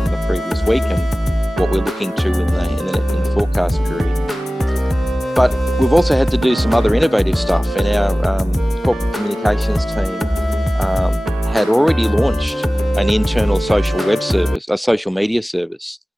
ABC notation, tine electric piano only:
X:1
M:4/4
L:1/16
Q:1/4=99
K:Dphr
V:1 name="Tine electric piano"
[A,=EG^c]4 z6 [A,EGc]4 [D,=C^Fd]2- | [D,C^Fd]4 z6 [D,Cd^f]4 [C,CBde]2- | [C,CBde]4 z6 [C,CBde]4- [C,CBde] z | [B,FA_d=d]6 z4 [B,F_d=d]4 [A,=EGc^c]2- |
[A,=EGc^c]4 z6 [A,EGc]4 [D,D^F=c]2- | [D,D^Fc]4 z6 [D,D=F^Fc]4 [C,B,EBc]2 |]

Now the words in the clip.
in the previous week and what we're looking to in the in the in the forecast period. But we've also had to do some other innovative stuff, and our um, corporate communications team um, had already launched an internal social web service, a social media service,